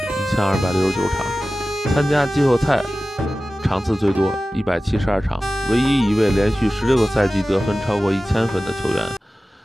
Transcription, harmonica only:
Already playing: D#5
0.10 C5
0.52 G#4
0.96 A#4
1.42 G#4
1.86 G4
2.75 G#4
3.18 G4
3.26 G#4
3.35 G4
3.40 G#4
3.49 G4
3.59 G#4
3.67 G4
3.75 G#4
3.84 G4
3.92 G#4
4.00 G4
4.09 G#4
4.16 G4
5.42 G4
6.01 A#4
6.09 G#4
6.55 G4
6.71 G#4
6.84 A#4
6.96 G#4
7.09 G4
7.21 F4
7.30 D#4
7.42 D4
7.59 D#4
8.00 F4
8.25 G4

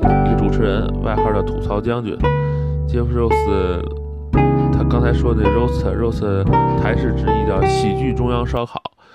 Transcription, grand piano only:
Already playing: E5
0.01 G3 B3 D4 F#5
0.06 A4
4.34 E3 B3 C#4 D#4 G#4
6.45 E3 A#3 C4
6.49 D4 G4

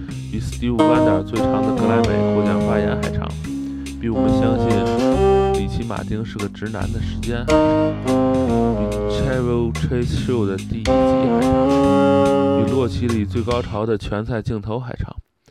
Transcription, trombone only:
0.80 D#4
1.38 C4
1.78 A#3
2.08 G#3
4.16 C4
4.56 A#3
5.01 C4
5.16 G4
7.51 D#4
8.06 C4
8.48 A#3
8.74 G#3
10.88 C4
11.28 A#3
11.41 C4
11.66 C#4

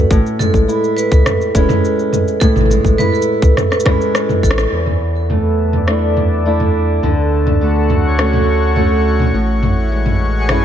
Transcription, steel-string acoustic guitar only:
Already playing: D3 A3 C#4 F#4
0.11 A2
0.39 G#3
0.68 E4
1.55 G#3 C#4 E4
2.41 A2
2.71 G#3
2.99 E4
3.86 G#3 C#4 E4
4.72 E2
5.30 A3
5.88 A3 D4 E4
6.46 A3 D4 E4
7.03 D3
7.61 A3
8.19 A3 C#4 F#4
8.76 A3 C#4 F#4
9.34 A2
9.92 G#3
10.49 G#3 C#4 E4

